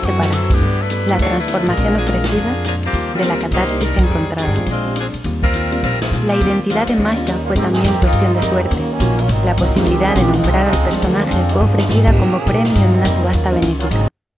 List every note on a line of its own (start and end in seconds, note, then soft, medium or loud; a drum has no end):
0.01 0.58 F#2 medium
0.01 0.21 D3 soft
0.01 0.33 E3 medium
0.01 0.22 C4 soft
0.01 0.33 C4 medium
0.01 0.22 F#4 soft
0.01 0.33 F#4 medium
0.01 0.23 B4 soft
0.01 kick soft
0.01 ride medium
0.05 0.33 A3 medium
0.21 snare soft
0.32 0.51 D3 medium
0.32 0.51 F#3 medium
0.32 0.51 C4 medium
0.32 0.51 E4 medium
0.32 0.51 F#4 medium
0.32 0.51 A4 medium
0.32 0.52 B4 medium
0.32 hi-hat pedal medium
0.32 ride medium
0.50 0.81 E3 medium
0.50 0.60 A3 soft
0.50 0.60 B3 soft
0.50 0.80 B3 medium
0.50 0.60 D4 soft
0.50 0.80 D4 medium
0.50 0.61 G4 medium
0.50 0.81 G4 medium
0.50 kick medium
0.50 ride medium
0.60 1.16 G2 medium
0.60 0.80 G3 soft
0.60 0.80 B3 soft
0.60 0.81 E4 soft
0.60 0.81 A4 soft
0.81 1.20 A3 medium
0.81 1.20 D4 medium
0.81 1.20 E4 medium
0.81 1.20 B4 medium
0.90 1.10 G3 medium
0.90 1.10 B3 soft
0.90 1.10 E4 medium
0.90 1.10 A4 medium
0.90 hi-hat pedal soft
0.90 ride medium
1.08 1.18 A3 soft
1.08 1.18 B3 soft
1.08 1.18 D4 soft
1.08 1.19 E4 medium
1.08 ride soft
1.19 1.63 D2 medium
1.19 1.38 G3 soft
1.19 1.37 A3 medium
1.19 1.39 B3 soft
1.19 1.37 D4 medium
1.19 1.39 E4 soft
1.19 1.37 F#4 medium
1.19 1.39 A4 soft
1.19 1.37 C#5 medium
1.19 kick soft
1.19 ride medium
1.39 1.65 A3 medium
1.39 1.65 D4 medium
1.39 1.65 E4 medium
1.39 1.65 B4 medium
1.47 1.67 G3 medium
1.47 1.67 B3 medium
1.47 1.67 E4 medium
1.47 1.67 A4 medium
1.47 hi-hat pedal soft
1.47 ride medium
1.66 1.76 A1 medium
1.66 1.97 G#3 medium
1.66 1.95 D4 medium
1.66 1.97 F4 medium
1.66 1.96 A#4 medium
1.66 ride soft
1.76 2.32 A#1 medium
1.76 1.96 A#2 soft
1.76 2.20 G#3 soft
1.76 1.97 G#3 soft
1.76 2.21 C4 soft
1.76 2.21 D4 soft
1.76 1.97 D4 soft
1.76 2.21 F4 soft
1.76 1.98 F4 soft
1.76 kick soft
1.76 ride soft
1.96 2.06 F3 medium
1.96 2.07 A#3 medium
1.96 2.06 D4 medium
1.96 2.06 G#4 medium
2.06 2.26 A#2 soft
2.06 2.26 G#3 medium
2.06 2.25 G#3 medium
2.06 2.25 D4 medium
2.06 2.26 D4 soft
2.06 2.25 F4 medium
2.06 2.26 F4 medium
2.06 2.25 A#4 medium
2.06 hi-hat pedal medium
2.06 ride medium
2.24 2.65 F3 medium
2.24 2.65 A#3 medium
2.24 2.65 D4 medium
2.24 2.66 G#4 medium
2.24 snare medium
2.24 ride medium
2.35 2.90 F2 medium
2.35 2.54 A#2 soft
2.35 2.54 G#3 soft
2.35 2.55 D4 soft
2.35 2.55 F4 soft
2.64 2.84 A#2 soft
2.64 2.74 F3 medium
2.64 2.84 G#3 soft
2.64 2.74 A#3 medium
2.64 2.84 D4 soft
2.64 2.74 D4 medium
2.64 2.84 F4 medium
2.64 2.74 G#4 medium
2.64 hi-hat pedal medium
2.64 ride medium
2.83 3.11 F3 medium
2.83 3.11 A#3 medium
2.83 3.11 C4 medium
2.83 3.11 G4 medium
2.83 ride soft
2.93 3.48 D#2 medium
2.93 3.13 D#3 soft
2.93 3.13 G3 soft
2.93 3.13 C4 soft
2.93 3.13 F4 soft
2.93 kick soft
2.93 ride soft
3.14 3.42 G3 medium
3.14 3.42 C4 medium
3.14 3.42 F4 medium
3.14 3.42 A#4 medium
3.21 3.41 D#3 soft
3.21 3.41 G3 medium
3.21 3.51 A#3 soft
3.21 3.51 C4 soft
3.21 3.42 C4 medium
3.21 3.51 F4 soft
3.21 3.42 F4 medium
3.21 3.51 G4 medium
3.21 hi-hat pedal soft
3.21 ride medium
3.40 ride soft
3.51 3.95 C2 medium
3.51 3.70 C3 soft
3.51 3.70 D#3 soft
3.51 3.71 A#3 soft
3.51 3.79 A#3 medium
3.51 3.71 D4 soft
3.51 3.79 D#4 medium
3.51 3.79 G4 medium
3.51 3.79 C5 medium
3.51 kick soft
3.51 ride medium
3.68 3.79 A#3 medium
3.68 3.79 D4 soft
3.68 3.79 D#4 medium
3.68 3.79 G4 medium
3.80 3.99 C3 soft
3.80 3.99 D#3 soft
3.80 3.99 G3 medium
3.80 4.00 A#3 soft
3.80 4.00 D4 medium
3.80 3.99 D4 medium
3.80 3.99 D#4 medium
3.80 3.99 A#4 medium
3.80 hi-hat pedal medium
3.80 ride medium
3.98 4.28 D#3 medium
3.98 4.29 G3 medium
3.98 4.29 C4 medium
3.98 4.29 G#4 medium
3.98 muted upright bass stroke soft
3.98 kick medium
3.98 ride medium
4.08 4.44 F2 medium
4.08 4.28 F3 soft
4.08 4.29 G#3 soft
4.08 4.29 D#4 soft
4.08 4.29 G4 soft
4.38 4.67 D#3 medium
4.38 4.57 F3 soft
4.38 4.67 G3 medium
4.38 4.57 G#3 medium
4.38 4.66 C4 medium
4.38 4.58 D#4 soft
4.38 4.58 G4 soft
4.38 4.66 G#4 medium
4.38 hi-hat pedal medium
4.38 ride soft
4.47 4.56 G2 medium
4.55 4.66 F2 medium
4.55 4.65 G#3 soft
4.55 4.66 C4 soft
4.55 4.66 D4 soft
4.55 4.66 F4 medium
4.55 ride soft
4.66 5.10 A#1 medium
4.66 4.86 A#2 soft
4.66 4.86 G#3 soft
4.66 4.86 C4 soft
4.66 4.87 D4 soft
4.66 kick soft
4.66 ride medium
4.71 4.96 G#3 medium
4.71 4.96 C4 medium
4.71 4.96 D4 medium
4.71 4.96 F4 medium
4.85 4.94 G#3 soft
4.85 4.95 C4 soft
4.85 4.95 D4 soft
4.85 4.95 G4 soft
4.96 5.15 A#2 medium
4.96 5.06 F3 medium
4.96 5.15 G#3 medium
4.96 5.15 C4 medium
4.96 5.15 D4 medium
4.96 5.06 D4 medium
4.96 5.07 G#4 medium
4.96 hi-hat pedal soft
4.96 ride medium
5.00 5.07 C4 medium
5.13 muted upright bass stroke soft
5.13 ride soft
5.24 5.79 D#2 medium
5.24 5.44 D#3 soft
5.24 5.44 G3 medium
5.24 5.44 C4 soft
5.24 5.45 F4 medium
5.24 kick soft
5.24 ride soft
5.43 5.80 G3 medium
5.43 5.80 C4 medium
5.43 5.80 F4 medium
5.43 5.80 A#4 medium
5.43 kick soft
5.54 5.73 D#3 medium
5.54 5.73 G3 soft
5.54 5.74 C4 medium
5.54 5.74 F4 medium
5.54 hi-hat pedal soft
5.54 ride medium
5.71 5.81 G3 medium
5.71 5.81 A#3 medium
5.71 5.81 C4 medium
5.71 5.82 F4 medium
5.71 ride soft
5.82 6.09 A#1 medium
5.82 6.02 D#3 soft
5.82 6.00 G3 medium
5.82 6.02 G3 soft
5.82 6.00 C4 medium
5.82 6.03 C4 soft
5.82 6.00 F4 medium
5.82 6.03 F4 soft
5.82 6.00 A#4 loud
5.82 kick soft
5.82 ride medium
6.00 6.27 F3 medium
6.00 6.27 A#3 medium
6.00 6.27 C4 medium
6.00 6.27 G#4 medium
6.00 snare medium
6.00 ride medium
6.11 6.38 A#2 medium
6.11 6.31 D#3 medium
6.11 6.32 G3 soft
6.11 6.31 C4 soft
6.11 6.32 F4 medium
6.11 hi-hat pedal medium
6.29 6.58 F3 medium
6.29 6.58 A#3 medium
6.29 6.58 C4 medium
6.29 6.58 G4 medium
6.29 ride soft
6.41 6.84 D#2 medium
6.41 6.60 D#3 soft
6.41 6.57 G3 soft
6.41 6.60 G3 soft
6.41 6.57 A#3 soft
6.41 6.60 C4 soft
6.41 6.57 C4 soft
6.41 6.57 F4 soft
6.41 6.61 F4 soft
6.41 kick soft
6.41 ride medium
6.69 6.89 D#3 soft
6.69 6.86 G3 medium
6.69 6.89 G3 soft
6.69 6.86 A#3 medium
6.69 6.86 C4 medium
6.69 6.89 C4 medium
6.69 6.86 F4 medium
6.69 6.89 F4 medium
6.69 hi-hat pedal soft
6.69 ride soft
6.87 7.27 G3 medium
6.87 7.27 A#3 medium
6.87 7.27 C#4 medium
6.87 7.27 D#4 medium
6.87 muted upright bass stroke soft
6.87 ride medium
6.98 7.53 D#2 medium
6.98 7.17 D#3 soft
6.98 7.18 C#4 soft
6.98 7.18 G4 soft
6.98 7.18 C5 soft
6.98 kick soft
7.16 7.26 G3 medium
7.16 7.26 C4 soft
7.16 7.27 C#4 soft
7.16 7.26 F4 medium
7.27 7.46 D#3 soft
7.27 7.43 G3 medium
7.27 7.43 A#3 medium
7.27 7.46 C#4 medium
7.27 7.43 C#4 medium
7.27 7.44 D#4 medium
7.27 7.46 G4 medium
7.27 7.47 C5 medium
7.27 hi-hat pedal medium
7.27 ride medium
7.44 7.49 G3 medium
7.44 7.49 A#3 medium
7.44 7.49 C#4 medium
7.44 7.49 F4 medium
7.55 7.83 G#2 medium
7.55 7.64 D#3 medium
7.55 7.75 G#3 soft
7.55 7.72 G#3 medium
7.55 7.72 A#3 soft
7.55 7.64 A#3 medium
7.55 7.72 C4 soft
7.55 7.64 C4 medium
7.55 7.75 C4 soft
7.55 7.72 D#4 medium
7.55 7.64 G4 medium
7.55 7.72 G4 medium
7.55 7.75 G4 soft
7.55 7.76 A#4 medium
7.55 kick soft
7.55 ride medium
7.72 7.83 D#3 medium
7.72 7.83 A#3 medium
7.72 7.83 C4 medium
7.72 7.83 G#4 medium
7.72 snare soft
7.84 8.12 F2 medium
7.84 8.01 D#3 medium
7.84 8.04 G#3 soft
7.84 8.01 A#3 medium
7.84 8.01 C4 medium
7.84 8.04 C4 medium
7.84 8.01 G4 loud
7.84 8.05 G4 medium
7.84 8.05 A#4 medium
7.84 kick soft
7.84 snare soft
7.84 hi-hat pedal soft
7.84 ride medium
8.02 8.29 A#3 medium
8.02 8.30 C4 medium
8.02 8.30 D#4 loud
8.02 8.29 F4 loud
8.02 kick medium
8.02 ride soft
8.12 8.41 G2 medium
8.12 8.33 G#3 soft
8.12 8.33 C4 soft
8.12 8.33 G4 soft
8.12 8.34 A#4 medium
8.12 kick soft
8.12 ride medium
8.33 8.61 G3 medium
8.33 8.61 A#3 medium
8.33 8.61 C4 medium
8.33 8.61 D#4 loud
8.41 8.70 F2 medium
8.41 8.61 G#3 medium
8.41 8.61 C4 medium
8.41 8.62 G4 medium
8.41 8.62 A#4 medium
8.41 kick soft
8.41 hi-hat pedal medium
8.41 ride medium
8.62 8.72 D#3 medium
8.62 8.72 G3 medium
8.62 8.72 A#3 medium
8.62 8.72 C4 medium
8.71 8.99 D#2 medium
8.71 8.91 C#3 medium
8.71 8.90 D#3 soft
8.71 8.90 D#3 medium
8.71 8.90 F#3 medium
8.71 8.90 A#3 soft
8.71 8.90 A#3 medium
8.71 8.91 C#4 soft
8.71 8.91 F#4 medium
8.71 kick soft
8.71 ride medium
8.91 9.19 D#3 medium
8.91 9.18 F#3 medium
8.91 9.18 A#3 medium
8.91 9.19 C#4 loud
9.00 9.28 A#1 medium
9.00 9.19 D#3 medium
9.00 9.16 F#3 medium
9.00 9.19 A#3 medium
9.00 9.16 A#3 medium
9.00 9.19 C#4 medium
9.00 9.17 C#4 soft
9.00 9.17 D#4 soft
9.00 9.17 F4 medium
9.00 9.20 F#4 medium
9.00 kick soft
9.00 hi-hat pedal soft
9.00 ride medium
9.19 9.30 F#3 medium
9.19 9.30 A#3 medium
9.19 9.30 C#4 medium
9.19 9.30 F4 medium
9.19 ride soft
9.28 9.57 G#1 medium
9.28 9.48 G#2 soft
9.28 9.48 F#3 soft
9.28 9.57 F#3 medium
9.28 9.57 A#3 medium
9.28 9.48 C4 soft
9.28 9.57 C4 medium
9.28 9.57 D#4 medium
9.28 9.49 F4 soft
9.28 kick soft
9.28 ride medium
9.57 9.67 C2 medium
9.57 9.77 G#2 medium
9.57 9.77 F#3 medium
9.57 9.75 F#3 medium
9.57 9.76 A#3 medium
9.57 9.77 C4 medium
9.57 9.76 C4 medium
9.57 9.76 D#4 medium
9.57 9.78 F4 medium
9.57 kick soft
9.57 hi-hat pedal medium
9.57 ride medium
9.66 9.75 G#1 medium
9.75 9.85 F#1 medium
9.75 10.13 D#3 medium
9.75 10.13 G#3 medium
9.75 9.88 A#3 medium
9.75 10.14 C4 medium
9.75 9.86 C4 medium
9.75 10.14 C#4 medium
9.75 9.88 D#4 medium
9.75 9.88 F4 medium
9.75 10.14 G4 medium
9.75 snare soft
9.75 ride soft
9.86 10.15 C#2 medium
9.86 10.06 C#3 soft
9.86 10.05 D#3 medium
9.86 10.06 F3 soft
9.86 10.05 G#3 medium
9.86 10.05 C4 medium
9.86 10.07 C4 soft
9.86 10.07 D#4 medium
9.86 10.05 G4 medium
9.86 kick soft
9.86 ride medium
10.06 10.16 F3 medium
10.06 10.16 C4 medium
10.06 10.16 D#4 medium
10.06 10.16 G#4 loud
10.15 10.43 A#1 medium
10.15 10.35 C#3 medium
10.15 10.31 D#3 medium
10.15 10.35 D#3 medium
10.15 10.35 F3 medium
10.15 10.32 G#3 medium
10.15 10.34 G#3 medium
10.15 10.32 C4 medium
10.15 10.35 C4 medium
10.15 10.34 C4 medium
10.15 10.32 C#4 soft
10.15 10.35 D#4 medium
10.15 10.32 F4 medium
10.15 10.35 G4 medium
10.15 kick soft
10.15 hi-hat pedal medium
10.15 ride medium
10.34 10.63 G#3 medium
10.34 10.63 C4 loud
10.34 10.63 D#4 medium
10.34 10.64 F4 loud
10.34 ride soft
10.44 10.72 C2 medium
10.44 10.63 C#3 soft
10.44 10.64 F3 soft
10.44 10.64 C4 medium
10.44 10.64 D#4 soft
10.44 kick soft
10.44 ride medium
10.64 10.90 F3 medium
10.64 10.91 G#3 medium
10.64 10.90 C4 medium
10.64 10.90 D#4 loud
10.73 10.90 C#2 medium
10.73 10.92 C#3 medium
10.73 10.92 F3 medium
10.73 10.93 C4 medium
10.73 10.93 D#4 medium
10.73 kick soft
10.73 hi-hat pedal medium
10.73 ride medium
10.91 11.29 F3 medium
10.91 11.29 G#3 medium
10.91 11.29 C4 medium
10.91 11.30 D4 medium
10.91 11.30 F4 medium
10.91 muted upright bass stroke soft
10.91 snare soft
10.91 ride soft
10.95 11.04 D#3 medium
10.95 11.04 F3 medium
10.95 11.03 G#3 medium
10.95 11.04 C4 medium
11.02 11.30 D2 medium
11.02 11.22 C3 medium
11.02 11.21 D3 soft
11.02 11.22 D#3 medium
11.02 11.22 G3 medium
11.02 11.22 G#3 soft
11.02 11.22 A#3 medium
11.02 11.22 C4 medium
11.02 11.23 F4 medium
11.02 kick soft
11.02 ride medium
11.23 11.51 F3 medium
11.23 11.51 G#3 medium
11.23 11.51 C4 medium
11.23 11.51 D4 loud
11.30 11.59 F2 medium
11.30 11.50 D3 medium
11.30 11.50 G#3 medium
11.30 11.50 C4 medium
11.30 11.51 F4 medium
11.30 kick soft
11.30 hi-hat pedal soft
11.30 ride medium
11.49 11.62 G#3 medium
11.49 11.62 C4 medium
11.49 11.62 D4 medium
11.49 ride soft
11.53 11.62 F4 medium
11.60 11.88 G2 medium
11.60 11.90 F3 medium
11.60 11.79 G3 soft
11.60 11.90 G#3 medium
11.60 11.80 B3 soft
11.60 11.91 B3 medium
11.60 11.91 D4 medium
11.60 11.80 F4 soft
11.60 11.80 G#4 soft
11.78 snare medium
11.88 12.17 G#2 medium
11.88 12.07 F3 medium
11.88 12.08 G3 medium
11.88 12.07 G#3 medium
11.88 12.08 B3 medium
11.88 12.07 C4 medium
11.88 12.07 D#4 medium
11.88 12.09 F4 medium
11.88 12.09 G#4 medium
11.88 snare medium
11.88 hi-hat pedal medium
12.07 12.17 G3 medium
12.07 12.19 G#3 medium
12.07 12.17 A#3 medium
12.07 12.18 B3 medium
12.07 12.17 C4 medium
12.07 12.18 D4 medium
12.07 12.17 D#4 medium
12.07 12.19 F4 medium
12.07 12.17 G4 medium
12.07 kick medium
12.07 crash medium
12.18 12.46 C3 medium
12.18 12.37 C3 soft
12.18 12.37 D#3 medium
12.18 12.37 G3 soft
12.18 12.38 A#3 soft
12.18 12.37 A#3 medium
12.18 12.38 C4 medium
12.18 12.38 D#4 medium
12.18 12.37 G4 medium
12.18 kick soft
12.37 12.48 F3 medium
12.37 12.47 A#3 medium
12.37 12.47 C#4 medium
12.37 12.48 G#4 loud
12.46 12.75 A#2 medium
12.46 12.65 C3 medium
12.46 12.65 D#3 medium
12.46 12.66 G3 medium
12.46 12.66 A#3 medium
12.46 12.64 A#3 medium
12.46 12.64 C4 medium
12.46 12.66 D#4 medium
12.46 12.66 G4 medium
12.46 kick soft
12.46 hi-hat pedal medium
12.46 ride medium
12.65 12.93 A#3 medium
12.65 12.92 C4 medium
12.65 12.92 D#4 medium
12.65 12.94 F4 medium
12.65 snare soft
12.65 ride medium
12.75 13.04 G2 medium
12.75 12.95 C3 soft
12.75 12.95 G3 soft
12.75 12.96 A#3 soft
12.75 12.96 D#4 soft
12.75 kick soft
12.75 ride medium
12.94 13.22 G3 medium
12.94 13.22 A#3 medium
12.94 13.22 C4 medium
12.94 13.23 D#4 medium
13.04 13.32 F2 medium
13.04 13.24 C3 medium
13.04 13.24 G3 medium
13.04 13.24 A#3 medium
13.04 13.24 D#4 medium
13.04 kick soft
13.04 hi-hat pedal medium
13.04 ride medium
13.23 13.34 D#3 medium
13.23 13.34 G3 medium
13.23 13.32 A#3 medium
13.23 13.34 C4 medium
13.33 13.61 D#2 medium
13.33 13.51 C#3 medium
13.33 13.53 D#3 soft
13.33 13.51 F3 medium
13.33 13.51 F#3 medium
13.33 13.53 F#3 medium
13.33 13.51 A#3 medium
13.33 13.53 C#4 medium
13.33 13.53 F4 soft
13.33 kick soft
13.33 ride medium
13.51 13.61 F#3 medium
13.51 13.61 A#3 medium
13.51 13.61 C#4 medium
13.51 13.62 D#4 medium
13.51 13.62 F4 medium
13.62 13.90 C#2 medium
13.62 13.82 D#3 medium
13.62 13.82 F#3 medium
13.62 13.82 C#4 medium
13.62 13.82 F4 medium
13.62 kick soft
13.62 hi-hat pedal medium
13.62 ride medium
13.80 13.85 F#3 medium
13.80 13.85 A#3 medium
13.80 13.85 C#4 medium
13.80 13.85 F4 medium
13.80 ride soft
13.90 14.08 G#1 medium
13.90 14.08 G#2 soft
13.90 14.08 F#3 medium
13.90 14.08 G#3 medium
13.90 14.08 C4 medium
13.90 14.08 D#4 loud
13.90 14.08 D#4 medium
13.90 kick soft
13.90 ride medium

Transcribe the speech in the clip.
separar la transformación ofrecida de la catarsis encontrada. La identidad de Masha fue también cuestión de suerte. La posibilidad de nombrar al personaje fue ofrecida como premio en una subasta benéfica,